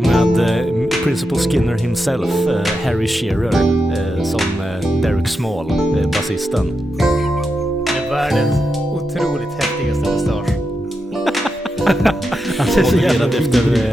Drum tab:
HH |x-x-x-x-x---x-x-|x-x-x-x-x---x-x-|x-x-x-x-x---x-x-|x-x-x-x-x---x-x-|
CP |----x-------x---|----x-------x---|----x-------x---|----x-----------|
SD |----------------|----------------|----------------|--------oooooooo|
BD |o------o-------o|o------o--o---o-|o------o-------o|o------o--------|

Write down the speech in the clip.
med eh, Principal Skinner himself, eh, Harry Shearer, eh, som eh, Derek Small, eh, basisten. Med världens otroligt häftigaste mustasch. Modellerad efter vidrig